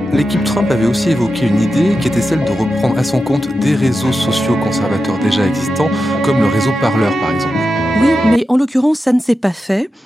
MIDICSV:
0, 0, Header, 1, 4, 480
1, 0, Start_track
1, 0, Key_signature, 3, "minor"
1, 0, Tempo, 927357
1, 60, Time_signature, 4, 2, 24, 8
1, 4328, End_track
2, 0, Start_track
2, 0, Title_t, "String section"
2, 0, Program_c, 0, 48
2, 0, Note_on_c, 0, 50, 37
2, 0, Note_on_c, 0, 66, 38
2, 0, Note_on_c, 0, 71, 39
2, 60, Note_off_c, 0, 50, 0
2, 60, Note_off_c, 0, 66, 0
2, 60, Note_off_c, 0, 71, 0
2, 66, Note_on_c, 0, 73, 42
2, 68, Note_on_c, 0, 61, 43
2, 72, Note_on_c, 0, 68, 41
2, 1967, Note_off_c, 0, 61, 0
2, 1970, Note_off_c, 0, 68, 0
2, 1972, Note_off_c, 0, 73, 0
2, 1973, Note_on_c, 0, 61, 50
2, 1976, Note_on_c, 0, 68, 41
2, 1978, Note_on_c, 0, 73, 44
2, 3879, Note_off_c, 0, 61, 0
2, 3881, Note_off_c, 0, 68, 0
2, 3882, Note_off_c, 0, 73, 0
2, 3909, Note_on_c, 0, 69, 47
2, 3911, Note_on_c, 0, 76, 48
2, 3913, Note_on_c, 0, 73, 49
2, 4328, Note_off_c, 0, 69, 0
2, 4328, Note_off_c, 0, 73, 0
2, 4328, Note_off_c, 0, 76, 0
2, 4328, End_track
3, 0, Start_track
3, 0, Title_t, "Cello"
3, 0, Program_c, 1, 42
3, 0, Note_on_c, 1, 57, 67
3, 56, Note_off_c, 1, 57, 0
3, 59, Note_on_c, 1, 56, 69
3, 538, Note_on_c, 1, 53, 62
3, 546, Note_off_c, 1, 56, 0
3, 1729, Note_off_c, 1, 53, 0
3, 1962, Note_on_c, 1, 57, 79
3, 2667, Note_off_c, 1, 57, 0
3, 2683, Note_on_c, 1, 59, 70
3, 2922, Note_off_c, 1, 59, 0
3, 2925, Note_on_c, 1, 61, 78
3, 3653, Note_on_c, 1, 66, 76
3, 3661, Note_off_c, 1, 61, 0
3, 3897, Note_off_c, 1, 66, 0
3, 3899, Note_on_c, 1, 64, 90
3, 4328, Note_off_c, 1, 64, 0
3, 4328, End_track
4, 0, Start_track
4, 0, Title_t, "Felt piano"
4, 0, Program_c, 2, 0
4, 0, Control_c, 2, 64, 127
4, 0, Note_on_c, 2, 35, 37
4, 0, Note_on_c, 2, 42, 33
4, 0, Note_on_c, 2, 59, 34
4, 0, Note_on_c, 2, 62, 37
4, 0, Note_on_c, 2, 64, 30
4, 0, Note_on_c, 2, 66, 37
4, 62, Note_off_c, 2, 42, 0
4, 65, Note_on_c, 2, 37, 52
4, 70, Control_c, 2, 64, 0
4, 72, Note_off_c, 2, 62, 0
4, 73, Note_off_c, 2, 35, 0
4, 73, Note_off_c, 2, 66, 0
4, 74, Note_off_c, 2, 59, 0
4, 75, Note_off_c, 2, 64, 0
4, 162, Control_c, 2, 64, 127
4, 186, Note_on_c, 2, 44, 37
4, 306, Note_on_c, 2, 73, 38
4, 376, Note_off_c, 2, 44, 0
4, 424, Note_on_c, 2, 44, 35
4, 496, Note_off_c, 2, 73, 0
4, 543, Note_on_c, 2, 61, 34
4, 615, Note_off_c, 2, 44, 0
4, 662, Note_on_c, 2, 62, 33
4, 733, Note_off_c, 2, 61, 0
4, 781, Note_off_c, 2, 62, 0
4, 781, Note_on_c, 2, 61, 37
4, 899, Note_on_c, 2, 44, 34
4, 970, Note_off_c, 2, 61, 0
4, 998, Note_off_c, 2, 37, 0
4, 1016, Note_on_c, 2, 37, 43
4, 1088, Note_off_c, 2, 44, 0
4, 1132, Note_on_c, 2, 56, 34
4, 1253, Note_on_c, 2, 73, 39
4, 1323, Note_off_c, 2, 56, 0
4, 1373, Note_on_c, 2, 44, 37
4, 1443, Note_off_c, 2, 73, 0
4, 1491, Note_on_c, 2, 61, 43
4, 1564, Note_off_c, 2, 44, 0
4, 1615, Note_on_c, 2, 62, 35
4, 1683, Note_off_c, 2, 61, 0
4, 1733, Note_off_c, 2, 62, 0
4, 1734, Note_on_c, 2, 61, 36
4, 1853, Note_on_c, 2, 44, 40
4, 1925, Note_off_c, 2, 61, 0
4, 1950, Note_off_c, 2, 37, 0
4, 1972, Note_off_c, 2, 44, 0
4, 1975, Note_on_c, 2, 42, 58
4, 1981, Control_c, 2, 64, 0
4, 2073, Control_c, 2, 64, 127
4, 2096, Note_on_c, 2, 49, 39
4, 2214, Note_on_c, 2, 73, 40
4, 2286, Note_off_c, 2, 49, 0
4, 2335, Note_on_c, 2, 49, 38
4, 2405, Note_off_c, 2, 73, 0
4, 2456, Note_on_c, 2, 61, 41
4, 2525, Note_off_c, 2, 49, 0
4, 2573, Note_on_c, 2, 62, 32
4, 2646, Note_off_c, 2, 61, 0
4, 2690, Note_on_c, 2, 61, 40
4, 2692, Note_off_c, 2, 62, 0
4, 2810, Note_on_c, 2, 49, 39
4, 2885, Note_off_c, 2, 61, 0
4, 2915, Note_off_c, 2, 42, 0
4, 2933, Note_on_c, 2, 42, 43
4, 3006, Note_off_c, 2, 49, 0
4, 3056, Note_on_c, 2, 56, 36
4, 3182, Note_on_c, 2, 73, 41
4, 3250, Note_off_c, 2, 56, 0
4, 3299, Note_on_c, 2, 49, 42
4, 3373, Note_off_c, 2, 73, 0
4, 3422, Note_on_c, 2, 61, 41
4, 3490, Note_off_c, 2, 49, 0
4, 3542, Note_on_c, 2, 62, 36
4, 3612, Note_off_c, 2, 61, 0
4, 3660, Note_off_c, 2, 62, 0
4, 3661, Note_on_c, 2, 61, 40
4, 3781, Note_on_c, 2, 49, 39
4, 3852, Note_off_c, 2, 61, 0
4, 3878, Note_off_c, 2, 42, 0
4, 3900, Note_off_c, 2, 49, 0
4, 3907, Note_on_c, 2, 33, 54
4, 3909, Control_c, 2, 64, 0
4, 4003, Control_c, 2, 64, 127
4, 4025, Note_on_c, 2, 40, 41
4, 4145, Note_on_c, 2, 73, 43
4, 4216, Note_off_c, 2, 40, 0
4, 4263, Note_on_c, 2, 40, 38
4, 4328, Note_off_c, 2, 33, 0
4, 4328, Note_off_c, 2, 40, 0
4, 4328, Note_off_c, 2, 73, 0
4, 4328, End_track
0, 0, End_of_file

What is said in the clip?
L'équipe Trump avait aussi évoqué une idée qui était celle de reprendre à son compte des réseaux sociaux conservateurs déjà existants, comme le réseau Parleur par exemple. Oui, mais en l'occurrence, ça ne s'est pas fait.